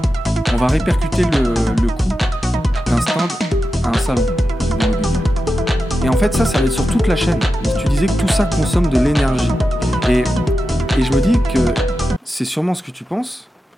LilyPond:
<<
  \new Staff \with { instrumentName = "Felt piano" } { \time 4/4 \key e \minor \tempo 4 = 138 r1 | r1 | g'4. b'4. b'4~ | b'8 a'4. b'4 g'4 |
a'4. c''4. e''4~ | e''8 dis''4. dis''4 dis''4 | g'4. b'4. b'4 | }
  \new Staff \with { instrumentName = "Synth arpeggio sound" } { \time 4/4 \key e \minor e'16 e''16 e'16 e'16 e''16 a'16 e'16 e''16 b'16 e'16 e'16 e'16 dis'16 e''16 g'16 b16 | b'16 dis'16 fis'16 dis'16 fis'16 dis''16 fis'16 dis'16 b'16 dis''16 fis'16 dis''16 dis'16 dis''16 fis'16 dis'16 | e'16 e''16 e'16 e'16 e''16 a'16 e'16 e''16 b'16 e'16 e'16 e'16 dis'16 e''16 g'16 b16 | b'16 e'16 g'16 e'16 g'16 e''16 g'16 e'16 b'16 e''16 g'16 e''16 e'16 e''16 g'16 e'16 |
e'16 e''16 e'16 e'16 e''16 a'16 e'16 e''16 b'16 e'16 e'16 e'16 dis'16 e''16 g'16 b16 | b'16 dis'16 fis'16 dis'16 fis'16 dis''16 fis'16 dis'16 b'16 dis''16 dis'16 b'16 dis'16 dis'16 dis'16 b'16 | e'16 e''16 e'16 e'16 e''16 a'16 e'16 e''16 b'16 e'16 e'16 e'16 dis'16 e''16 g'16 b16 | }
  \new Staff \with { instrumentName = "Analog synth bass" } { \clef bass \time 4/4 \key e \minor r8 a,,8 r8 a,,8 r8 a,,8 r8 a,,8 | r8 b,,8 r8 b,,8 r8 b,,8 r4 | r8 e,,8 r8 e,,8 r8 e,,8 r8 e,,8 | r8 e,,8 r8 e,,8 r8 e,,8 r8 e,,8 |
r8 a,,8 r8 a,,8 r8 a,,8 r8 a,,8 | r8 b,,8 r8 b,,8 r8 b,,8 r8 b,,8 | r8 e,,8 r8 e,,8 r8 e,,8 r8 e,,8 | }
  \new DrumStaff \with { instrumentName = "Drums" } \drummode { \time 4/4 <hh bd>16 hh16 hho16 hh16 <hc hh bd>16 hh16 <hho bd>16 <hh toml>16 <hh bd>16 hh16 <hho toml>16 hh16 <hc hh bd>16 <hh toml>16 hho16 <hh toml>16 | <hh bd>16 hh16 <hho bd>16 hh16 <hc hh bd>16 hh16 hho16 <hh toml>16 <hh bd>16 <hc hh>16 <hho toml>16 <hh toml>16 <hc hh sn>16 <hh sn>16 hho16 <hh sn toml>16 | <hh bd>16 hh16 hho16 hh16 <hc hh bd>16 hh16 <hho bd>16 <hh toml>16 <hh bd>16 hh16 <hho toml>16 hh16 <hc hh bd>16 <hh toml>16 hho16 <hh toml>16 | <hh bd>16 hh16 hho16 hh16 <hc hh bd>16 hh16 hho16 <hh toml>16 <hh bd>16 hh16 <hho toml>16 hh16 <hc hh bd>16 hh16 hho16 <hh toml>16 |
<hh bd>16 hh16 hho16 hh16 <hc hh bd>16 hh16 <hho bd>16 <hh toml>16 <hh bd>16 hh16 <hho toml>16 hh16 <hc hh bd>16 <hh toml>16 hho16 <hh toml>16 | <hh bd>16 hh16 <hho bd>16 hh16 <hc hh bd>16 hh16 hho16 <hh toml>16 <hh bd>16 hh16 <hho toml>16 <hh toml>16 <hc hh bd>16 hh16 hho16 <hh toml>16 | <hh bd>16 hh16 hho16 hh16 <hc hh bd>16 hh16 <hho bd>16 <hh toml>16 <hh bd>16 hh16 <hho toml>16 hh16 <hc hh bd>16 <hh toml>16 hho16 <hh toml>16 | }
>>